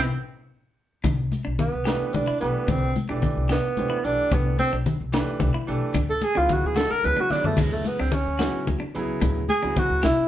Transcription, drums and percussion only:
1.04 kick, closed hi-hat, muted conga, low conga
1.32 closed hi-hat, high conga
1.59 closed hi-hat, low conga
1.86 snare, closed hi-hat, muted conga, low conga
2.13 closed hi-hat, high conga, low conga
2.41 closed hi-hat
2.68 kick, closed hi-hat, muted conga, low conga
2.96 closed hi-hat, high conga
3.22 kick, closed hi-hat, low conga
3.50 snare, closed hi-hat, muted conga, low conga
3.77 closed hi-hat, high conga
4.04 closed hi-hat
4.32 kick, closed hi-hat, muted conga, low conga
4.59 closed hi-hat, high conga
4.86 closed hi-hat, low conga
5.13 snare, closed hi-hat, muted conga, low conga
5.40 closed hi-hat, high conga, low conga
5.68 closed hi-hat
5.94 kick, closed hi-hat, muted conga, low conga
6.09 low conga
6.22 closed hi-hat, high conga
6.49 kick, closed hi-hat, low conga
6.77 snare, closed hi-hat, muted conga
6.90 high conga
7.04 closed hi-hat, high conga
7.17 high conga
7.30 snare, low conga
7.44 floor tom, low conga
7.57 kick, closed hi-hat, crash, muted conga, low conga
7.84 closed hi-hat, high conga
8.12 closed hi-hat, low conga
8.39 snare, closed hi-hat, muted conga, low conga
8.67 closed hi-hat, high conga, low conga
8.95 closed hi-hat
9.22 kick, closed hi-hat, muted conga, low conga
9.49 closed hi-hat, high conga
9.76 kick, closed hi-hat, low conga
10.03 snare, closed hi-hat, muted conga, low conga

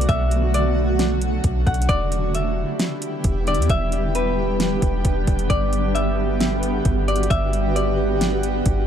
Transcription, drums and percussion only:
0.01 closed hi-hat
0.09 kick, closed hi-hat
0.31 closed hi-hat
0.54 closed hi-hat
0.99 snare, closed hi-hat
1.22 closed hi-hat
1.44 kick, closed hi-hat
1.67 kick, closed hi-hat
1.74 closed hi-hat
1.82 closed hi-hat
1.89 kick, closed hi-hat
2.12 closed hi-hat
2.35 closed hi-hat
2.79 snare, closed hi-hat
3.02 closed hi-hat
3.24 kick, closed hi-hat
3.47 closed hi-hat
3.54 closed hi-hat
3.62 closed hi-hat
3.70 kick, closed hi-hat
3.92 closed hi-hat
4.15 closed hi-hat
4.60 snare, closed hi-hat
4.82 kick, closed hi-hat
5.05 kick, closed hi-hat
5.27 kick, closed hi-hat
5.39 closed hi-hat
5.50 kick, closed hi-hat
5.73 closed hi-hat
5.95 closed hi-hat
6.40 snare, closed hi-hat
6.63 closed hi-hat
6.85 kick, closed hi-hat
7.08 closed hi-hat
7.16 closed hi-hat
7.23 closed hi-hat
7.31 kick, closed hi-hat
7.53 closed hi-hat
7.76 closed hi-hat
8.21 snare, closed hi-hat
8.43 closed hi-hat
8.66 kick, closed hi-hat

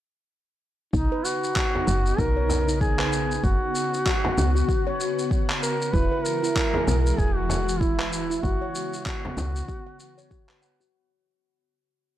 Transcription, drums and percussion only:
0.93 kick, shaker
1.25 shaker
1.44 shaker
1.56 kick, clap, shaker
1.75 frame drum
1.87 frame drum, shaker
2.06 shaker
2.19 kick, shaker
2.49 frame drum, shaker
2.69 shaker
2.81 kick, shaker
2.99 clap
3.13 shaker
3.31 shaker
3.44 kick, shaker
3.75 shaker
3.94 shaker
4.06 kick, clap, shaker
4.25 frame drum
4.38 frame drum, shaker
4.56 shaker
4.69 kick, shaker
5.00 shaker
5.19 shaker
5.31 kick, shaker
5.50 clap
5.63 shaker
5.82 shaker
5.93 kick, shaker
6.25 shaker
6.44 shaker
6.56 kick, clap, shaker
6.74 frame drum
6.88 frame drum, shaker
7.06 shaker
7.18 kick, shaker
7.49 frame drum, shaker
7.69 shaker
7.81 kick, shaker
8.00 clap
8.13 shaker
8.31 shaker
8.43 kick, shaker
8.75 shaker
8.93 shaker
9.06 kick, clap, shaker
9.25 frame drum
9.38 frame drum, shaker
9.56 shaker
9.68 kick, shaker
10.00 shaker
10.18 shaker
10.31 kick, shaker
10.49 clap
10.62 shaker
10.81 shaker

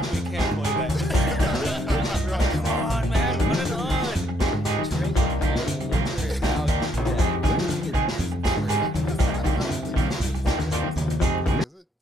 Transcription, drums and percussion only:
0.02 snare
0.13 closed hi-hat, shekere
0.39 kick, snare, closed hi-hat, high conga, shekere
0.64 closed hi-hat, shekere
0.76 high conga
0.89 closed hi-hat, low conga, shekere
1.02 closed hi-hat
1.14 kick, closed hi-hat, low conga, shekere
1.28 closed hi-hat
1.39 kick, snare, closed hi-hat, high conga, low conga, shekere
1.53 snare
1.64 closed hi-hat, shekere
1.77 closed hi-hat, high conga
1.90 kick, closed hi-hat, low conga, shekere
2.03 snare, closed hi-hat
2.15 closed hi-hat, high conga, shekere
2.28 closed hi-hat
2.39 kick, snare, closed hi-hat, high conga, shekere
2.53 closed hi-hat
2.65 closed hi-hat, shekere
2.78 high conga
2.90 closed hi-hat, low conga, shekere
3.03 closed hi-hat
3.15 kick, closed hi-hat, low conga, shekere
3.39 kick, closed hi-hat, high conga, low conga, shekere
3.52 snare, high conga
3.65 closed hi-hat, shekere
3.78 closed hi-hat, high conga
3.90 kick, closed hi-hat, low conga, shekere
4.03 snare
4.15 closed hi-hat, high conga, shekere
4.40 kick, snare, closed hi-hat, high conga, shekere
4.65 snare, closed hi-hat, shekere
4.79 high conga
4.91 snare, closed hi-hat, high conga, low conga, shekere
5.04 closed hi-hat
5.16 kick, closed hi-hat, shekere
5.30 closed hi-hat
5.41 kick, closed hi-hat, high conga, low conga, shekere
5.55 snare
5.67 closed hi-hat, shekere
5.80 closed hi-hat, high conga
5.92 kick, closed hi-hat, low conga, shekere
6.05 snare, closed hi-hat
6.17 closed hi-hat, high conga, shekere
6.31 closed hi-hat
6.42 kick, snare, closed hi-hat, high conga, shekere
6.56 closed hi-hat
6.67 kick, closed hi-hat, shekere
6.80 snare, high conga
6.93 closed hi-hat, shekere
6.97 low conga
7.05 closed hi-hat, low conga
7.18 kick, closed hi-hat, shekere
7.43 kick, snare, closed hi-hat, high conga, low conga, shekere
7.56 snare, high conga
7.68 snare, closed hi-hat, shekere
7.81 closed hi-hat, high conga
7.93 kick, closed hi-hat, low conga, shekere
8.08 snare
8.18 closed hi-hat, high conga, shekere
8.44 kick, snare, closed hi-hat, high conga, shekere
8.68 closed hi-hat, shekere
8.83 high conga
8.94 closed hi-hat, high conga, low conga, shekere
9.08 closed hi-hat
9.19 kick, closed hi-hat, shekere
9.34 closed hi-hat
9.45 kick, closed hi-hat, high conga, low conga, shekere
9.59 snare, high conga
9.70 closed hi-hat, shekere
9.84 closed hi-hat, high conga
9.95 kick, closed hi-hat, low conga, shekere
10.10 snare, closed hi-hat
10.20 closed hi-hat, high conga, shekere
10.35 closed hi-hat
10.46 kick, snare, closed hi-hat, high conga, shekere
10.59 snare, closed hi-hat
10.71 closed hi-hat, shekere
10.84 high conga
10.96 closed hi-hat, low conga, shekere
11.10 closed hi-hat
11.21 kick, closed hi-hat, low conga, shekere
11.46 kick, closed hi-hat, high conga, low conga, shekere
11.59 snare, high conga

